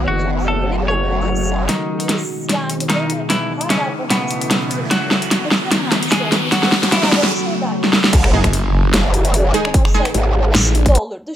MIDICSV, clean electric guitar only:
0, 0, Header, 1, 2, 480
1, 0, Start_track
1, 0, Tempo, 402685
1, 92, Time_signature, 4, 2, 24, 8
1, 13110, End_track
2, 0, Start_track
2, 0, Title_t, "Clean electric guitar"
2, 0, Program_c, 0, 27
2, 92, Note_on_c, 0, 66, 87
2, 353, Note_off_c, 0, 66, 0
2, 572, Note_on_c, 0, 69, 85
2, 833, Note_off_c, 0, 69, 0
2, 1052, Note_on_c, 0, 73, 92
2, 1924, Note_off_c, 0, 73, 0
2, 2011, Note_on_c, 0, 51, 80
2, 2015, Note_on_c, 0, 63, 75
2, 2644, Note_off_c, 0, 51, 0
2, 2644, Note_off_c, 0, 63, 0
2, 3450, Note_on_c, 0, 51, 80
2, 3455, Note_on_c, 0, 63, 82
2, 3712, Note_off_c, 0, 51, 0
2, 3712, Note_off_c, 0, 63, 0
2, 3931, Note_on_c, 0, 52, 75
2, 3936, Note_on_c, 0, 64, 75
2, 4193, Note_off_c, 0, 52, 0
2, 4193, Note_off_c, 0, 64, 0
2, 4410, Note_on_c, 0, 49, 73
2, 4416, Note_on_c, 0, 61, 78
2, 4673, Note_off_c, 0, 49, 0
2, 4673, Note_off_c, 0, 61, 0
2, 4891, Note_on_c, 0, 47, 79
2, 4894, Note_on_c, 0, 59, 73
2, 5764, Note_off_c, 0, 47, 0
2, 5764, Note_off_c, 0, 59, 0
2, 5848, Note_on_c, 0, 54, 84
2, 5856, Note_on_c, 0, 66, 87
2, 6483, Note_off_c, 0, 54, 0
2, 6484, Note_off_c, 0, 66, 0
2, 7290, Note_on_c, 0, 56, 75
2, 7296, Note_on_c, 0, 68, 80
2, 7553, Note_off_c, 0, 56, 0
2, 7553, Note_off_c, 0, 68, 0
2, 7772, Note_on_c, 0, 54, 76
2, 7777, Note_on_c, 0, 66, 80
2, 8033, Note_off_c, 0, 54, 0
2, 8033, Note_off_c, 0, 66, 0
2, 8250, Note_on_c, 0, 52, 73
2, 8257, Note_on_c, 0, 64, 85
2, 8513, Note_off_c, 0, 52, 0
2, 8513, Note_off_c, 0, 64, 0
2, 13110, End_track
0, 0, End_of_file